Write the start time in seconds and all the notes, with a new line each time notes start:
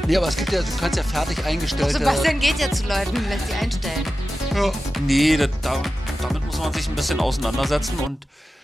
0.03 E3, kick, closed hi-hat, shaker
0.15 A1 A3
0.26 A1 B3, open hi-hat, shaker
0.37 A1 C#4, closed hi-hat, shaker
0.48 E3, kick, clap, closed hi-hat, shaker
0.59 A1 A3, closed hi-hat
0.70 A1 B3, open hi-hat, shaker
0.82 A1 C#4, closed hi-hat, shaker
0.93 E3, kick, closed hi-hat, shaker
1.04 A1 A3
1.15 A1 B3, open hi-hat, shaker
1.26 A1 C#4, closed hi-hat, shaker
1.38 E3, kick, clap, closed hi-hat, shaker
1.49 A1 A3
1.60 A1 B3, open hi-hat, shaker
1.71 A1 C#4, closed hi-hat, shaker
1.82 F#3, kick, closed hi-hat, shaker
1.94 B1 B3
2.05 B1 D4, open hi-hat, shaker
2.16 B1 F#4, closed hi-hat, shaker
2.27 F#3, kick, clap, closed hi-hat, shaker
2.38 B1 B3, closed hi-hat
2.49 B1 D4, clap, open hi-hat, shaker
2.61 B1 F#4, closed hi-hat, shaker
2.72 F#3, kick, closed hi-hat, shaker
2.83 B1 B3, closed hi-hat
2.94 B1 D4, open hi-hat, shaker
3.05 B1 F#4, closed hi-hat, shaker
3.17 F#3, kick, clap, closed hi-hat, shaker
3.28 B1 B3
3.39 C#2 D4, open hi-hat, shaker
3.50 B1 F#4, closed hi-hat, shaker
3.62 E3, kick, closed hi-hat, shaker
3.73 F#1 F#3
3.84 F#1 A3, open hi-hat, shaker
3.95 F#1 C#4, closed hi-hat, shaker
4.06 E3, kick, clap, closed hi-hat, shaker
4.18 F#1 F#3, closed hi-hat
4.29 F#1 A3, open hi-hat, shaker
4.40 F#1 C#4, closed hi-hat, shaker
4.51 E3, kick, closed hi-hat, shaker
4.62 F#1 F#3
4.74 F#1 A3, open hi-hat, shaker
4.85 F#1 C#4, closed hi-hat, shaker
4.96 E3, kick, clap, closed hi-hat, shaker
5.07 F#1 F#3
5.18 F#1 A3, open hi-hat, shaker
5.30 F#1 C#4, closed hi-hat, shaker
5.41 F#3, kick, closed hi-hat, shaker
5.52 D2 A3
5.63 D2 D4, open hi-hat, shaker
5.74 D2 F#4, closed hi-hat, shaker
5.85 F#3, kick, clap, closed hi-hat, shaker
5.97 D2 A3, closed hi-hat
6.08 D2 D4, clap, open hi-hat, shaker
6.19 D2 F#4, closed hi-hat, shaker
6.30 F#3, kick, closed hi-hat, shaker
6.42 D2 A3
6.53 D2 D4, open hi-hat, shaker
6.64 D2 F#4, closed hi-hat, shaker
6.75 F#3, kick, clap, closed hi-hat, shaker
6.86 D2 A3
6.97 D2 D4, open hi-hat, shaker
7.09 D2 F#4, closed hi-hat, shaker
7.20 E3, kick, closed hi-hat, shaker
7.31 A1 A3
7.42 A1 B3, open hi-hat, shaker
7.53 A1 C#4, closed hi-hat, shaker
7.65 E3, kick, clap, closed hi-hat, shaker
7.76 A1 A3, closed hi-hat
7.87 A1 B3, open hi-hat, shaker
7.98 A1 C#4, closed hi-hat, shaker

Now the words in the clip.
Nee, aber es gibt ja, du kannst ja fertig Doch, eingestellte. Sebastian geht ja zu Leuten und lässt die einstellen. Ja. Nee, da, damit muss man sich ein bisschen auseinandersetzen und